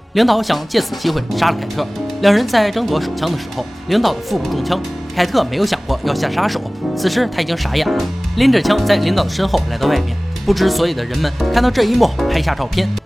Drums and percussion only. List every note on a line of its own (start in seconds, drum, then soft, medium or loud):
0.52 snare medium
0.79 snare medium
0.92 snare medium
1.04 snare medium
1.18 mid tom medium
1.31 ride medium
1.70 hi-hat pedal medium
1.70 ride medium
1.95 ride soft
2.10 ride soft
2.23 snare soft
2.36 snare soft
2.48 hi-hat pedal medium
2.48 ride medium
2.73 ride soft
2.88 ride soft
3.27 hi-hat pedal medium
3.27 ride medium
3.52 ride medium
3.91 ride soft
4.05 hi-hat pedal medium
4.05 ride medium
4.30 ride soft
4.45 ride medium
4.84 hi-hat pedal medium
4.84 ride medium
5.10 ride soft
5.24 ride medium
5.64 hi-hat pedal medium
5.64 ride medium
5.89 kick medium
5.89 ride soft
7.61 ride medium
7.99 snare soft
7.99 hi-hat pedal medium
7.99 ride medium
8.24 kick medium
8.24 ride medium
8.78 hi-hat pedal soft
8.78 ride medium
9.03 ride soft
9.17 ride medium
9.57 hi-hat pedal medium
9.57 ride medium
9.82 ride soft
9.96 ride medium
10.36 hi-hat pedal medium
10.36 ride medium
10.60 ride soft
10.75 ride medium
11.14 hi-hat pedal medium
11.14 ride medium
11.40 kick soft
11.40 ride soft
11.54 ride medium
11.80 snare soft
11.94 hi-hat pedal medium
11.94 ride medium
12.19 ride soft
12.34 ride medium
12.73 hi-hat pedal medium
12.73 ride medium